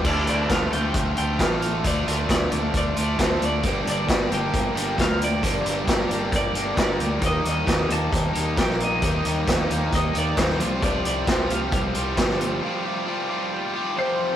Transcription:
<<
  \new Staff \with { instrumentName = "Clean electric guitar" } { \time 4/4 \key d \phrygian \tempo 4 = 134 d''8 d''8 f''8 g''4 g''8 f''4 | d''4 d''4 d''8 d''8 c''8 d''8~ | d''8 d''4 g''4. f''8 d''8~ | d''2 d''4 d''4 |
ees''8 ees''4 a''4. g''8 ees''8~ | ees''2 ees''8 d''8 c''4 | d''8 d''8 c''8 f''2~ f''8~ | f''2. c''4 | }
  \new Staff \with { instrumentName = "Overdriven electric guitar" } { \time 4/4 \key d \phrygian <d a d' f'>8 <a d' f'>8 <d a d' f'>8 <a d' f'>4 <a d' f'>8 <d a d' f'>4 | <d a d' f'>8 <a d' f'>8 <d a d' f'>8 <a d' f'>4 <a d' f'>8 <d a d' f'>4 | <g, d g bes d' g'>8 <g bes d' g'>8 <g bes d' g'>8 <g bes d' g'>4 <g bes d' g'>8 <g, d g bes d' g'>4 | <g, d g bes d' g'>8 <g bes d' g'>8 <g bes d' g'>8 <g bes d' g'>4 <g bes d' g'>8 <g, d g bes d' g'>4 |
<ees g bes ees' g'>8 <bes ees' g'>8 <g bes ees' g'>8 <bes ees' g'>4 <bes ees' g'>8 <ees g bes ees' g'>4 | <ees g bes ees' g'>8 <bes ees' g'>8 <g bes ees' g'>8 <bes ees' g'>4 <bes ees' g'>8 <ees g bes ees' g'>8 <c f g f' g'>8 | <c f g f' g'>8 <g f' g'>8 <f g f' g'>8 <g f' g'>4 <g f' g'>8 <c f g f' g'>4 | <c f g f' g'>8 <g f' g'>8 <f g f' g'>8 <g f' g'>4 <g f' g'>8 <c f g f' g'>4 | }
  \new Staff \with { instrumentName = "Fingered electric bass" } { \clef bass \time 4/4 \key d \phrygian d,8 d,8 d,8 d,8 d,8 d,8 a,,4 | d,8 d,8 d,8 d,8 d,8 d,8 d,8 d,8 | g,,8 g,,8 g,,8 g,,8 g,,8 g,,8 d,4 | g,,8 g,,8 g,,8 g,,8 g,,8 g,,8 g,,8 d,8 |
ees,8 ees,8 ees,8 ees,8 ees,8 ees,8 bes,,4 | ees,8 ees,8 ees,8 ees,8 ees,8 ees,8 r8 c,8 | c,8 c,8 c,8 c,8 c,8 c,8 g,,4 | r1 | }
  \new DrumStaff \with { instrumentName = "Drums" } \drummode { \time 4/4 <cymc bd>8 hh8 <hh bd sn>8 hh8 <hh bd>8 hh8 <hh bd sn>8 hh8 | <hh bd>8 hh8 <hh bd sn>8 hh8 <hh bd>8 hh8 <hh bd sn>8 hh8 | <hh bd>8 hh8 <hh bd sn>8 hh8 <hh bd>8 hh8 <hh bd sn>8 hh8 | <hh bd>8 hh8 <hh bd sn>8 hh8 <hh bd>8 hh8 <hh bd sn>8 hh8 |
<hh bd>8 hh8 <hh bd sn>8 hh8 <hh bd>8 hh8 <hh bd sn>16 sn16 hh8 | <hh bd>8 hh8 <hh bd sn>8 hh8 <hh bd>8 hh8 <hh bd sn>16 sn16 hh8 | <hh bd>8 hh8 <hh bd sn>8 hh8 <hh bd>8 hh8 <hh bd sn>16 sn16 hh8 | r4 r4 r4 r4 | }
>>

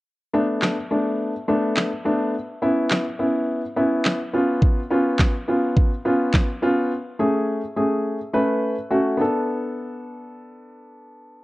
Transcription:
<<
  \new Staff \with { instrumentName = "Grand piano" } { \time 4/4 \key b \dorian \tempo 4 = 105 r8 <a b d'>8 r8 <a b d'>8 r8 <a b d'>8 r8 <a b d'>8 | r8 <b cis' e'>8 r8 <b cis' e'>8 r8 <b cis' e'>8 r8 <b cis' eis'>8~ | <b cis' eis'>8 <b cis' eis'>8 r8 <b cis' eis'>8 r8 <b cis' eis'>8 r8 <b cis' eis'>8 | r8 <a cis' gis'>8 r8 <a cis' gis'>8 r8 <a cis' b'>8 r8 <a cis' fis'>8 |
<b d' a'>1 | }
  \new DrumStaff \with { instrumentName = "Drums" } \drummode { \time 4/4 r4 <hc sn>4 r4 <hc sn>4 | r4 <hc sn>4 r4 <hc sn>4 | bd4 <hc bd sn>4 bd4 <hc bd sn>4 | r4 r4 r4 r4 |
r4 r4 r4 r4 | }
>>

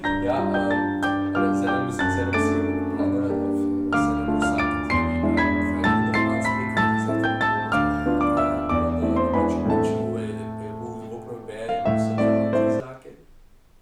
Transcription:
\new Staff \with { instrumentName = "Grand piano" } { \time 3/4 \key g \dorian \tempo 4 = 184 << { <bes'' g''' bes'''>4. <g'' g'''>8 <a'' a'''>4 | <g'' d''' g'''>4 <f'' d''' f'''>4 <g'' d''' g'''>4 | <a'' fis''' a'''>4 <d''' a''' d''''>2~ | <d''' a''' d''''>2~ <d''' a''' d''''>8 r8 |
\key a \minor <f'' d''' f'''>4. <f'' f'''>8 <d''' a''' d''''>4 | <c''' c''''>4. <b'' gis''' b'''>4. | <a'' e''' a'''>4 <c''' a''' c''''>4 <b'' b'''>4 | <a'' e''' a'''>4. <g'' g'''>8 <a'' e''' a'''>4 |
<f'' d''' f'''>4. <d'' d'''>8 <e'' e'''>4 | <d'' d'''>4. <c'' c'''>8 <b' gis'' b''>4 | <a' e'' a''>2.~ | <a' e'' a''>2~ <a' e'' a''>8 f''8 |
e''4 d''4 c''4 | } \\ { g,4 <g d' f'>2 | g,4 <g d' f'>2 | fis,4 <a d' a'>2 | g,4 <bes d' g'>2 |
d,4 <a d' f'>2 | e,4 <gis d' e'>2 | a,4 <a c' e'>2 | a,4 <a c' e'>2 |
d,4 <b d' f'>2 | e,4 <a c' e'>4 <e, gis d' e'>4 | <a, a c' e'>2.~ | <a, a c' e'>2. |
a,4 <a c' e'>4 <a c' e'>4 | } >> }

